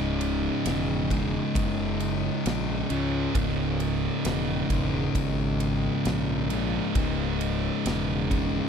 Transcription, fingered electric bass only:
Already playing: C#1
0.65 E1
1.55 F#1
2.45 A#1
2.90 C#2
3.35 C#1
4.25 E1
4.70 E1
5.15 G#1
6.05 A#1
6.95 C#1
7.85 E1

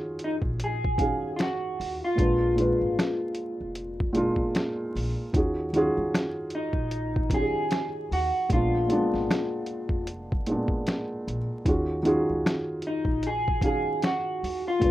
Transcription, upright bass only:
0.42 A#1
1.80 D#2
2.19 A#1
2.81 G#1
3.60 F1
4.95 A#1
5.34 D#2
5.97 C#2
6.74 A#1
8.11 D#2
8.50 A#1
9.14 G#1
9.90 F1
11.27 A#1
11.66 D#2
12.29 C#2
13.05 A#1
14.43 D#2
14.82 A#1

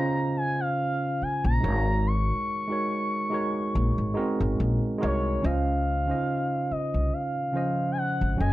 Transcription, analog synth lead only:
Already playing: A#5
0.37 G#5
0.60 F5
1.23 G#5
1.45 A#5
2.07 C#6
5.02 C#5
5.44 F5
6.71 D#5
7.13 F5
7.92 G#5
7.98 F#5
8.40 G#5

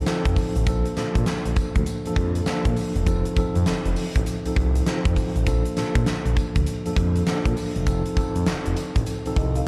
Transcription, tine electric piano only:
Already playing: F3 C4 D#4 A4
0.07 F3 C4 D#4 A4
0.67 F3 A#3 D4 A4
0.97 F3 A#3 D4 A4
2.06 F3 A#3 D4 A4
2.47 F3 A#3 D4 A4
3.07 F3 C4 D#4 A4
3.37 F3 C4 D#4 A4
4.46 F3 C4 D#4 A4
4.87 F3 C4 D#4 A4
5.47 F3 A#3 D4 A4
5.77 F3 A#3 D4 A4
6.86 F3 A#3 D4 A4
7.27 F3 A#3 D4 A4
7.87 F3 C4 D#4 A4
8.17 F3 C4 D#4 A4
9.26 F3 C4 D#4 A4
9.38 D#5
9.57 F5

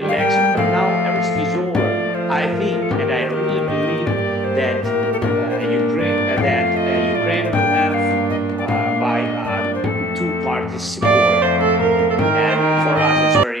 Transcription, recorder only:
0.08 F5
0.18 G5
0.57 F5
1.75 D5
2.15 C5
2.53 A#4
2.82 A4
2.92 A#4 B4
3.20 C5
3.30 B4
3.34 A#4
3.68 D#5
4.06 D5
4.44 C5
4.84 A#4
5.13 A4
5.21 A#4
5.50 C5
5.59 B4
5.64 A#4
5.98 D5
6.37 F5 G5
6.77 D#5
7.15 D5
7.44 C5
7.53 G5
7.90 F5 G5
8.30 D#5
8.58 D5
8.68 F5
9.06 D#5
9.44 D5 D#5
9.75 C5
9.84 A4
11.03 F5
11.42 F5
12.19 G5
12.58 G5
12.96 G5
13.35 A#5

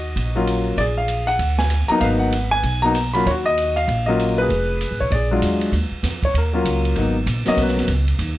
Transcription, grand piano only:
Already playing: F#4 D#5
0.36 F#3 A#3 C#4 F4
0.78 G#4 D5
0.98 F5
1.27 F#5
1.59 G#5
1.88 F#3 A#3 B3 D#4 A#5
2.00 B4 F5
2.19 F#5
2.51 G#5
2.82 F#3 A#3 B3 D#4 A#5
3.14 F#3 A#3 C#4 F4 B5
3.27 F#4 C#5
3.46 D#5
3.76 F5
4.06 F#3 A#3 C#4 F4 D#5
4.38 G#4 B4
5.00 C#5
5.12 G#4 D5
5.31 F#3 G#3 D4 F4
6.25 C#5
6.37 A#4
6.53 F#3 A#3 C#4 F4
6.97 F#3 A#3 B3 D#4
7.46 F#3 A#3 B3 C#4 D#5
7.62 B4

